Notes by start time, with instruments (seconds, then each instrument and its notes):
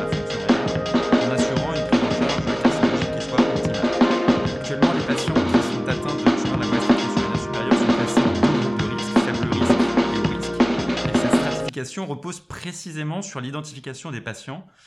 Already playing: 808-style bass G#1
0.12 kick, closed hi-hat
0.30 closed hi-hat
0.39 ambient pad C#4 G#4 A#4 C5 D#5, closed hi-hat
0.49 snare, closed hi-hat
0.66 808-style bass A#1, closed hi-hat
0.75 kick
0.86 closed hi-hat
0.94 snare
1.02 closed hi-hat
1.12 snare
1.21 closed hi-hat
1.38 808-style bass F1, snare, closed hi-hat
1.56 808-style bass A#1, kick, closed hi-hat
1.76 closed hi-hat
1.84 ambient pad C#4 G#4 A#4 C5 D#5
1.92 snare, closed hi-hat
2.02 snare
2.10 808-style bass A#1, closed hi-hat
2.20 snare
2.29 closed hi-hat
2.38 kick
2.47 808-style bass F1, snare, closed hi-hat
2.56 closed hi-hat
2.65 808-style bass G#1, snare, open hi-hat
2.83 snare, closed hi-hat
2.92 snare
3.01 kick, closed hi-hat
3.20 closed hi-hat
3.28 ambient pad C#4 G#4 A#4 C5 D#5, closed hi-hat
3.38 snare, closed hi-hat
3.55 808-style bass A#1, closed hi-hat
3.65 kick
3.74 closed hi-hat, swell
3.83 snare
3.92 closed hi-hat
4.01 snare
4.10 snare, closed hi-hat
4.28 808-style bass A#1, snare, closed hi-hat
4.37 808-style bass F1
4.45 808-style bass F1, kick, closed hi-hat
4.64 closed hi-hat
4.73 ambient pad G#3 D#4 F4 G4 A#4
4.82 snare, closed hi-hat
4.93 snare
5.00 808-style bass F1, closed hi-hat
5.09 snare
5.18 closed hi-hat
5.28 kick
5.35 808-style bass F2, snare, closed hi-hat
5.46 snare
5.54 808-style bass D#1, snare, open hi-hat
5.72 closed hi-hat
5.90 kick, closed hi-hat
6.08 closed hi-hat
6.17 ambient pad G#3 D#4 F4 G4 A#4, closed hi-hat
6.26 snare, closed hi-hat
6.45 808-style bass F1, closed hi-hat
6.54 kick
6.63 closed hi-hat
6.72 snare
6.82 closed hi-hat
6.89 snare
6.98 closed hi-hat
7.16 808-style bass C2, snare, closed hi-hat
7.35 808-style bass F1, kick, closed hi-hat
7.53 closed hi-hat
7.62 ambient pad G#3 D#4 F4 G4 A#4
7.71 snare, closed hi-hat
7.80 snare
7.89 808-style bass F1, snare, closed hi-hat
7.98 snare
8.08 closed hi-hat
8.17 snare, closed hi-hat
8.25 808-style bass F2, snare
8.35 closed hi-hat
8.43 808-style bass D#1, snare, closed hi-hat
8.53 snare
8.62 closed hi-hat
8.79 kick, closed hi-hat
8.98 closed hi-hat
9.07 ambient pad G#3 D#4 F4 G4 A#4, closed hi-hat
9.16 snare, closed hi-hat
9.34 808-style bass F1, closed hi-hat
9.43 kick
9.52 808-style bass F2, closed hi-hat
9.61 snare
9.69 808-style bass A#1, snare, closed hi-hat
9.79 snare, closed hi-hat
9.88 closed hi-hat
9.97 snare, open hi-hat
10.15 closed hi-hat
10.24 808-style bass A#1, kick, closed hi-hat
10.43 closed hi-hat
10.51 ambient pad C#4 G#4 A#4 C5 D#5
10.60 snare, closed hi-hat
10.70 snare
10.78 808-style bass A#1, closed hi-hat
10.88 snare
10.97 closed hi-hat
11.05 kick
11.14 808-style bass F1, snare, closed hi-hat
11.24 snare
11.33 808-style bass G#1, snare, open hi-hat
11.51 closed hi-hat